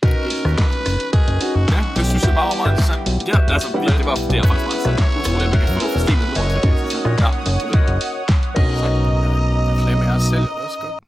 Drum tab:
CC |----------------|----------------|----------------|--------------x-|
HH |x-o-xxoxxxo-xxox|x-o-xxoxxxo-xxox|x-o-xxoxxxo-xxox|x-o-xxoxxxo-xx--|
SD |---ro-r-----o---|---ro-------o---|---ro-r-----o---|---ro-------o---|
BD |o---o---o---o---|o---o---o---o---|o---o---o---o---|o---o---o---o-o-|

CC |----------------|
HH |----------------|
SD |----------------|
BD |----------------|